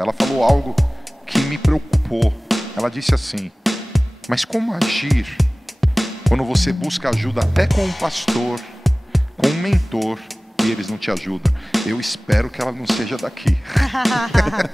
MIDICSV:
0, 0, Header, 1, 2, 480
1, 0, Start_track
1, 0, Tempo, 576923
1, 653, Time_signature, 4, 2, 24, 8
1, 12089, End_track
2, 0, Start_track
2, 0, Title_t, "Drums"
2, 167, Note_on_c, 9, 38, 107
2, 169, Note_on_c, 9, 42, 73
2, 250, Note_off_c, 9, 38, 0
2, 252, Note_off_c, 9, 42, 0
2, 406, Note_on_c, 9, 42, 72
2, 414, Note_on_c, 9, 36, 83
2, 489, Note_off_c, 9, 42, 0
2, 497, Note_off_c, 9, 36, 0
2, 649, Note_on_c, 9, 42, 95
2, 652, Note_on_c, 9, 36, 102
2, 732, Note_off_c, 9, 42, 0
2, 735, Note_off_c, 9, 36, 0
2, 889, Note_on_c, 9, 42, 79
2, 973, Note_off_c, 9, 42, 0
2, 1126, Note_on_c, 9, 38, 107
2, 1127, Note_on_c, 9, 42, 79
2, 1209, Note_off_c, 9, 38, 0
2, 1210, Note_off_c, 9, 42, 0
2, 1370, Note_on_c, 9, 36, 93
2, 1370, Note_on_c, 9, 42, 63
2, 1453, Note_off_c, 9, 36, 0
2, 1453, Note_off_c, 9, 42, 0
2, 1608, Note_on_c, 9, 42, 77
2, 1610, Note_on_c, 9, 36, 93
2, 1692, Note_off_c, 9, 42, 0
2, 1693, Note_off_c, 9, 36, 0
2, 1849, Note_on_c, 9, 36, 75
2, 1850, Note_on_c, 9, 42, 60
2, 1932, Note_off_c, 9, 36, 0
2, 1933, Note_off_c, 9, 42, 0
2, 2087, Note_on_c, 9, 38, 110
2, 2089, Note_on_c, 9, 42, 79
2, 2171, Note_off_c, 9, 38, 0
2, 2172, Note_off_c, 9, 42, 0
2, 2327, Note_on_c, 9, 42, 73
2, 2410, Note_off_c, 9, 42, 0
2, 2568, Note_on_c, 9, 42, 98
2, 2571, Note_on_c, 9, 36, 102
2, 2651, Note_off_c, 9, 42, 0
2, 2654, Note_off_c, 9, 36, 0
2, 2809, Note_on_c, 9, 42, 78
2, 2892, Note_off_c, 9, 42, 0
2, 3046, Note_on_c, 9, 38, 105
2, 3046, Note_on_c, 9, 42, 78
2, 3129, Note_off_c, 9, 38, 0
2, 3129, Note_off_c, 9, 42, 0
2, 3290, Note_on_c, 9, 36, 91
2, 3290, Note_on_c, 9, 42, 65
2, 3373, Note_off_c, 9, 36, 0
2, 3374, Note_off_c, 9, 42, 0
2, 3527, Note_on_c, 9, 42, 74
2, 3611, Note_off_c, 9, 42, 0
2, 3768, Note_on_c, 9, 42, 63
2, 3851, Note_off_c, 9, 42, 0
2, 4006, Note_on_c, 9, 38, 116
2, 4008, Note_on_c, 9, 42, 78
2, 4089, Note_off_c, 9, 38, 0
2, 4091, Note_off_c, 9, 42, 0
2, 4247, Note_on_c, 9, 42, 73
2, 4253, Note_on_c, 9, 36, 90
2, 4330, Note_off_c, 9, 42, 0
2, 4336, Note_off_c, 9, 36, 0
2, 4489, Note_on_c, 9, 42, 90
2, 4491, Note_on_c, 9, 36, 97
2, 4573, Note_off_c, 9, 42, 0
2, 4574, Note_off_c, 9, 36, 0
2, 4731, Note_on_c, 9, 42, 76
2, 4815, Note_off_c, 9, 42, 0
2, 4853, Note_on_c, 9, 36, 84
2, 4936, Note_off_c, 9, 36, 0
2, 4969, Note_on_c, 9, 38, 105
2, 4970, Note_on_c, 9, 42, 80
2, 5053, Note_off_c, 9, 38, 0
2, 5053, Note_off_c, 9, 42, 0
2, 5211, Note_on_c, 9, 36, 92
2, 5212, Note_on_c, 9, 42, 64
2, 5294, Note_off_c, 9, 36, 0
2, 5296, Note_off_c, 9, 42, 0
2, 5450, Note_on_c, 9, 36, 91
2, 5450, Note_on_c, 9, 42, 77
2, 5451, Note_on_c, 9, 48, 55
2, 5533, Note_off_c, 9, 36, 0
2, 5533, Note_off_c, 9, 42, 0
2, 5534, Note_off_c, 9, 48, 0
2, 5571, Note_on_c, 9, 48, 50
2, 5654, Note_off_c, 9, 48, 0
2, 5690, Note_on_c, 9, 42, 64
2, 5774, Note_off_c, 9, 42, 0
2, 5931, Note_on_c, 9, 42, 76
2, 5931, Note_on_c, 9, 45, 81
2, 6014, Note_off_c, 9, 42, 0
2, 6014, Note_off_c, 9, 45, 0
2, 6169, Note_on_c, 9, 42, 73
2, 6171, Note_on_c, 9, 43, 86
2, 6252, Note_off_c, 9, 42, 0
2, 6255, Note_off_c, 9, 43, 0
2, 6291, Note_on_c, 9, 43, 85
2, 6375, Note_off_c, 9, 43, 0
2, 6412, Note_on_c, 9, 36, 101
2, 6412, Note_on_c, 9, 49, 89
2, 6413, Note_on_c, 9, 42, 89
2, 6495, Note_off_c, 9, 49, 0
2, 6496, Note_off_c, 9, 36, 0
2, 6496, Note_off_c, 9, 42, 0
2, 6653, Note_on_c, 9, 42, 77
2, 6736, Note_off_c, 9, 42, 0
2, 6890, Note_on_c, 9, 38, 107
2, 6890, Note_on_c, 9, 42, 83
2, 6973, Note_off_c, 9, 38, 0
2, 6974, Note_off_c, 9, 42, 0
2, 7133, Note_on_c, 9, 42, 65
2, 7217, Note_off_c, 9, 42, 0
2, 7372, Note_on_c, 9, 36, 92
2, 7372, Note_on_c, 9, 42, 75
2, 7455, Note_off_c, 9, 36, 0
2, 7455, Note_off_c, 9, 42, 0
2, 7611, Note_on_c, 9, 36, 81
2, 7613, Note_on_c, 9, 42, 62
2, 7695, Note_off_c, 9, 36, 0
2, 7696, Note_off_c, 9, 42, 0
2, 7852, Note_on_c, 9, 38, 112
2, 7853, Note_on_c, 9, 42, 78
2, 7935, Note_off_c, 9, 38, 0
2, 7936, Note_off_c, 9, 42, 0
2, 8092, Note_on_c, 9, 46, 75
2, 8094, Note_on_c, 9, 36, 106
2, 8175, Note_off_c, 9, 46, 0
2, 8177, Note_off_c, 9, 36, 0
2, 8335, Note_on_c, 9, 42, 91
2, 8418, Note_off_c, 9, 42, 0
2, 8574, Note_on_c, 9, 42, 79
2, 8658, Note_off_c, 9, 42, 0
2, 8812, Note_on_c, 9, 38, 112
2, 8812, Note_on_c, 9, 42, 83
2, 8895, Note_off_c, 9, 38, 0
2, 8895, Note_off_c, 9, 42, 0
2, 9054, Note_on_c, 9, 42, 63
2, 9138, Note_off_c, 9, 42, 0
2, 9291, Note_on_c, 9, 42, 75
2, 9374, Note_off_c, 9, 42, 0
2, 9531, Note_on_c, 9, 36, 75
2, 9531, Note_on_c, 9, 42, 62
2, 9614, Note_off_c, 9, 36, 0
2, 9615, Note_off_c, 9, 42, 0
2, 9770, Note_on_c, 9, 38, 118
2, 9772, Note_on_c, 9, 42, 81
2, 9854, Note_off_c, 9, 38, 0
2, 9855, Note_off_c, 9, 42, 0
2, 10009, Note_on_c, 9, 46, 70
2, 10093, Note_off_c, 9, 46, 0
2, 10251, Note_on_c, 9, 42, 97
2, 10253, Note_on_c, 9, 36, 107
2, 10334, Note_off_c, 9, 42, 0
2, 10336, Note_off_c, 9, 36, 0
2, 10491, Note_on_c, 9, 42, 80
2, 10574, Note_off_c, 9, 42, 0
2, 10729, Note_on_c, 9, 38, 110
2, 10729, Note_on_c, 9, 42, 86
2, 10812, Note_off_c, 9, 38, 0
2, 10813, Note_off_c, 9, 42, 0
2, 10973, Note_on_c, 9, 42, 66
2, 11056, Note_off_c, 9, 42, 0
2, 11210, Note_on_c, 9, 42, 78
2, 11211, Note_on_c, 9, 36, 95
2, 11294, Note_off_c, 9, 36, 0
2, 11294, Note_off_c, 9, 42, 0
2, 11451, Note_on_c, 9, 36, 78
2, 11453, Note_on_c, 9, 42, 66
2, 11535, Note_off_c, 9, 36, 0
2, 11536, Note_off_c, 9, 42, 0
2, 11692, Note_on_c, 9, 38, 108
2, 11693, Note_on_c, 9, 42, 79
2, 11775, Note_off_c, 9, 38, 0
2, 11776, Note_off_c, 9, 42, 0
2, 11932, Note_on_c, 9, 46, 74
2, 11936, Note_on_c, 9, 36, 88
2, 12015, Note_off_c, 9, 46, 0
2, 12019, Note_off_c, 9, 36, 0
2, 12089, End_track
0, 0, End_of_file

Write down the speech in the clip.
Ela falou algo que me preocupou. Ela disse assim: Mas como agir quando você busca ajuda até com um pastor, com um mentor, e eles não te ajudam? Eu espero que ela não seja daqui.